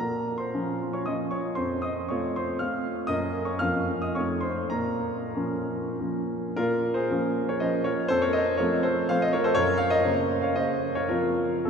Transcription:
Already playing: A#5
0.00 A#2 A#4
0.38 C5 C6
0.54 F3 C#4 F4
0.93 C#5 C#6
1.06 F3 C#4 F4 D#5 D#6
1.31 C#5 C#6
1.55 F2 C5 C6
1.82 D#5 D#6
2.09 A3 C4 F4 C#5 C#6
2.36 C5 C6
2.59 A3 C4 F4 F5 F6
3.07 F#2 A#3 C#4 D#5 D#6
3.45 C#5 C#6
3.59 F2 F3 A#3 C#4 F5 F6
4.02 D#5 D#6
4.15 F2 F3 A3 D#4 C#5 C#6
4.41 C5 C6
4.70 A#2 A#4 A#5
5.35 F3 A#3 C#4
5.99 F3 A#3 C#4
6.57 A#2 F4 A#4
6.94 G#4 C5
7.10 F3 A#3 C#4
7.49 A#4 C#5
7.60 F3 A#3 C#4 C5 D#5
7.84 A#4 C#5
8.08 F2 A4 C5
8.22 A#4 C#5
8.33 C5 D#5
8.57 F3 A3 C4 A#4 C#5
8.83 A4 C5
9.09 F3 A3 C4 C5 F5
9.22 C5 D#5
9.33 A#4 C#5
9.44 A4 C5
9.55 F#2 A#4 C#5
9.77 C#5 F5
9.90 C5 D#5
10.05 C#3 A#3
10.42 C#5 F5
10.56 C#3 A#3 C5 D#5
10.95 A#4 C#5
11.09 F3 C4 F4 A#4
11.65 A4

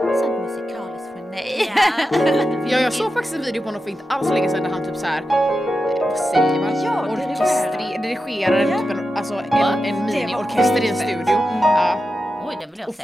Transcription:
Already playing: D#5 F#5
0.00 A#3 F4
0.05 G#4 C5 C#5
2.11 D#3 A#3 F4
2.16 F#4 G#4 C#5
4.21 D#3 A#3 F4
4.26 F#4 G#4 C#5
5.30 C#5 G#5
5.49 G#4 C5
5.67 F#4 A#4
5.84 A#4 C#5
6.01 C5 D#5
6.19 C#5 F5
6.35 D#3 F#3 C#4 A#4 F#5
7.40 F#4 D#5
8.46 A#2 G#3 C#4 F4 C#5
9.51 A#2 G#3 C#4 C#5 G#5
10.57 G#2 F#3 B3 A#4 F#5
11.27 B4 G#5
11.62 D#5 A#5

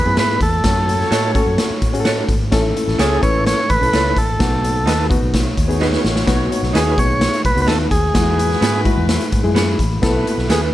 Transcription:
Already playing: B3 E4 G#4 B4
0.05 F#2 B3 E4 G#4
0.17 G#2 E4 G#4 B4, snare, closed hi-hat
0.40 E2 A4, kick, closed hi-hat
0.64 F#2 C#4 F#4 A4 C#5, kick, snare, closed hi-hat
0.89 closed hi-hat
1.00 snare
1.11 A2 F#4 A4 C#5, snare, closed hi-hat
1.34 C#4 F#4 A4, kick, closed hi-hat
1.46 F#2
1.58 snare, closed hi-hat
1.70 muted fingered electric bass stroke
1.82 A2, kick, closed hi-hat
1.93 C#4 F#4 G#4, closed hi-hat
2.00 A4
2.05 F#4 A4 C#5, snare, closed hi-hat
2.28 G#1, kick, closed hi-hat
2.51 A1 C#4 E4 A4, kick, snare, closed hi-hat
2.77 closed hi-hat
2.88 A1, snare
2.98 C#2 E4 G#4 A4 C#5, snare, closed hi-hat
3.22 A1 C#4 E4 B4 C#5, kick, closed hi-hat
3.46 C#5, snare, closed hi-hat
3.70 A1 B4, kick, closed hi-hat
3.81 B1 C#4 E4 A4, closed hi-hat
3.93 C#2 E4 A4 C#5, snare, closed hi-hat
4.16 A1 A4, kick, closed hi-hat
4.39 B1 B3 D#4 F#4, kick, snare, closed hi-hat
4.64 closed hi-hat
4.86 D#2 D#4 F#4 B4, snare, closed hi-hat
5.09 B3 D#4 F#4, kick, closed hi-hat
5.22 B1
5.34 D#4 F#4 C#5, kick, snare, closed hi-hat
5.57 D#2, kick, closed hi-hat
5.68 B3 D#4 G#4, closed hi-hat
5.80 D#4 F#4 B4, snare
5.93 snare
6.04 A1, snare
6.16 snare
6.27 B1 B3 D#4 F#4, kick, snare, closed hi-hat
6.52 closed hi-hat
6.63 B1, snare
6.73 D#2 D#4 F#4 G#4 B4, snare, closed hi-hat
6.97 B1 B3 D#4 G#4 C#5, kick, closed hi-hat
7.21 snare, closed hi-hat
7.33 closed hi-hat
7.45 B1 B4, kick, closed hi-hat
7.56 C#2 B3 D#4 F#4, closed hi-hat
7.62 B4
7.67 D#4 F#4 A4 B4, snare, closed hi-hat
7.91 D#2 G#4, kick, closed hi-hat
8.14 E2 G#3 E4 F#4 G#4 B4, kick, snare, closed hi-hat
8.39 closed hi-hat
8.51 snare
8.61 G#2 B3 F#4 G#4, snare, closed hi-hat
8.84 G#3 E4 F#4, kick, closed hi-hat
8.97 E2
9.09 snare, closed hi-hat
9.20 closed hi-hat
9.32 G#2, kick, closed hi-hat
9.43 F#2 G#3 E4 G#4
9.55 B3 F#4 G#4 B5, snare, closed hi-hat
9.79 A1, kick, closed hi-hat
10.02 B1 B3 E4 F#4 A4 B4, kick, snare, closed hi-hat
10.27 closed hi-hat
10.38 B1, snare
10.49 D#2 E4 G#4 A4 B4, snare, closed hi-hat

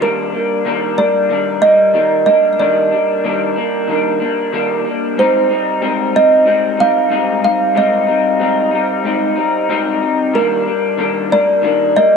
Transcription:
0.01 D#3 G3 A#3 D4 A#4
0.32 G3 A#3 D4
0.65 D#3 G3 A#3 D4
0.97 G3 A#3 D4 D5
1.29 D#3 G3 A#3 D4
1.62 G3 A#3 D#5
1.94 D#3 G3 A#3
2.26 G3 A#3 D4 D#5
2.53 D#5
2.59 D#3 G3 A#3 D4 D5
2.91 G3 A#3 D4
3.24 D#3 G3 A#3 D4
3.56 G3 A#3 D4
3.88 D#3 G3 A#3 D4
4.20 G3 A#3 D4
4.52 D#3 G3 A#3 D4
4.84 G3 A#3 D4
5.17 G#2 G3 C4 D#4 C5
5.49 G3 C4 D#4
5.81 G#2 G3 C4 D#4
6.13 G3 C4 D#4 D#5
6.45 G#2 G3 C4 D#4
6.77 G3 C4 D#4 F5
7.10 G#2 G3 C4 D#4
7.42 G3 C4 D#4 F5
7.75 G#2 G3 C4 D#4 D#5
8.07 G3 C4 D#4
8.40 G#2 G3 C4 D#4
8.71 G3 C4 D#4
9.04 G#2 G3 C4 D#4
9.36 G3 C4 D#4
9.69 G#2 G3 C4 D#4
10.01 G3 C4 D#4
10.33 D#3 G3 A#3 D4 A#4
10.65 G3 A#3 D4
10.97 D#3 G3 A#3 D4
11.30 G3 A#3 D4 D5
11.62 D#3 G3 A#3 D4
11.96 G3 A#3 D#5

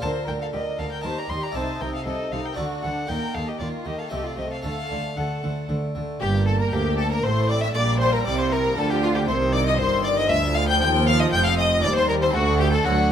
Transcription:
0.00 D2 D3 F4 A#4 C5 A5
0.27 D2 D3 A#4 G5
0.41 A4 F5
0.53 D2 D3 G4 A#4 D#5
0.78 D2 D3 A4 A#4 F5
0.91 A#4 G5
1.01 D#2 D#3 D#4 A#4 A5
1.05 G4 C5
1.17 D5 A#5
1.29 D#2 D#3 G4 D#5 C6
1.42 D5 A#5
1.51 C2 C3 A3 D#4 A4
1.55 C3 D#4 C5 A5
1.80 C2 C3 D#4 A#4 G5
1.94 A4 F5
2.06 C2 C3 D#4 A4 D#5
2.32 C2 C3 D#4 A4 F5
2.44 A#4 G5
2.53 A3 D4 F#4 D5
2.57 D2 D3 D4 D5
2.83 D2 D3 D4 A4 F#5
3.06 D#2 D#3 A#3 G4 A#4 G5
3.34 D#2 D#3 A#3 A4 F5
3.47 G4 D#5
3.59 D#2 D#3 A#3 F4 D5
3.85 D#2 D#3 A#3 G4 D#5
3.98 A4 F5
4.08 C2 C3 A3 G4 A4 D#5
4.13 D#5
4.24 F4 D5
4.37 C2 C3 A3 G4 D#5
4.49 A4 F5
4.62 D2 D3 A3 A4 F5
4.90 D2 D3 A3
5.16 D2 D3 A3 A4 F#5
5.43 D2 D3 A3
5.69 D2 D3 A3
5.95 D2 D3 A3
6.20 G1 G2 A#3 G4 G5
6.34 A#3
6.47 A4 A5
6.59 A#4 A#5
6.71 D2 A#3 G4 G5
6.97 G4 A4 A5
7.11 A#3 A#4 A#5
7.23 A1 A2 A3 C5 C6
7.38 A3
7.49 C4 D5 D6
7.61 D4 E5 E6
7.74 A#1 A#2 G3 D5 D6
7.89 A#3
8.00 G4 C5 C6
8.13 A4 A#4 A#5
8.26 C2 C3 G4 D5 D6
8.39 A#3 C5 C6
8.52 G4 A#4 A#5
8.65 A#3
8.77 D2 D3 F3 G4 A4 A5
8.90 F4 G4 G5
9.03 F4 G4 F5
9.15 A#3 G4 G5
9.27 C2 C3 D#3 C5 C6
9.41 C4
9.53 D#4 D5 D6
9.66 F4 D#5 D#6
9.77 G1 G2 D#3 D#4 C5 C6
9.93 C4
10.04 G4 D5 D6
10.17 C4 D#5 D#6
10.29 D2 F3 E5 E6
10.44 D4
10.55 B4 F5 F6
10.68 C5 G5 G6
10.81 D#2 G5 G6
10.95 C4
11.07 C5 F5 F6
11.20 D5 D#5 D#6
11.32 F1 F2 C5 G5 G6
11.45 C4 F5 F6
11.58 G4 D#5 D#6
11.72 C4
11.83 D#2 G3 C5 D5 D6
11.96 A#4 C5 C6
12.09 A#4 C5 A#5
12.22 C4 C5 C6
12.33 D2 A3 F#4 F#5
12.48 D4
12.59 G4 A4 G5
12.72 A4 A#4 A5
12.84 D2 D3 F#3 F#4 A4 F#5
12.98 D4

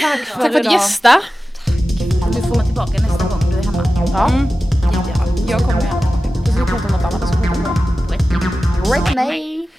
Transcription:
1.67 F3, kick, closed hi-hat
1.78 F1, closed hi-hat
1.89 F1 A3, closed hi-hat
2.00 F1 F3, closed hi-hat
2.11 F#4, kick, closed hi-hat
2.22 F1 F3, closed hi-hat
2.33 F1 F#4, closed hi-hat
2.43 F1 F4, closed hi-hat
2.54 F#3, kick, closed hi-hat
2.65 F1, closed hi-hat
2.76 F1, closed hi-hat
2.87 F1, closed hi-hat
2.98 kick, closed hi-hat
3.09 D#1 F3, closed hi-hat
3.20 F1 F#3, closed hi-hat
3.30 F1, closed hi-hat
3.41 F3, kick, closed hi-hat
3.52 F1, closed hi-hat
3.63 F1 A3, closed hi-hat
3.74 F1 F3, closed hi-hat
3.85 F#4, kick, closed hi-hat
3.96 F1 F3, closed hi-hat
4.06 F1 F#4, closed hi-hat
4.17 F1 F4, closed hi-hat
4.28 F#3, kick, closed hi-hat
4.39 F1, closed hi-hat
4.50 F1, closed hi-hat
4.61 F1, closed hi-hat
4.72 kick, closed hi-hat
4.83 C2 F3, closed hi-hat
4.93 C2 F#3, closed hi-hat
5.04 C2, closed hi-hat
5.15 F3, kick, closed hi-hat
5.26 F1, closed hi-hat
5.37 F1 A3, closed hi-hat
5.48 F1 F3, closed hi-hat
5.59 F#4, kick, closed hi-hat
5.70 F1 F3, closed hi-hat
5.80 F1 F#4, closed hi-hat
5.91 F1 F4, closed hi-hat
6.02 F#3, kick, closed hi-hat
6.13 F1, closed hi-hat
6.24 F1, closed hi-hat
6.35 F1, closed hi-hat
6.46 kick, closed hi-hat
6.56 D#1 F3, closed hi-hat
6.67 F1 F#3, closed hi-hat
6.78 F1, closed hi-hat
6.89 F3, kick, closed hi-hat
7.00 F1, closed hi-hat
7.11 F1 A3, closed hi-hat
7.22 F1 F3, closed hi-hat
7.33 F#4, kick, closed hi-hat
7.43 F1 F3, closed hi-hat
7.54 F1 F#4, closed hi-hat
7.65 F1 F4, closed hi-hat
7.76 F#3, kick, closed hi-hat
7.87 F1, closed hi-hat
7.98 F1, closed hi-hat
8.09 F1, closed hi-hat
8.20 kick, closed hi-hat
8.30 C2 F3, closed hi-hat
8.41 C2 F#3, closed hi-hat
8.52 C2, closed hi-hat
8.63 F3, kick, closed hi-hat
8.74 F1, closed hi-hat
8.85 F1 A3, open hi-hat
8.96 F1 F3, closed hi-hat
9.06 F#4, kick, clap, closed hi-hat

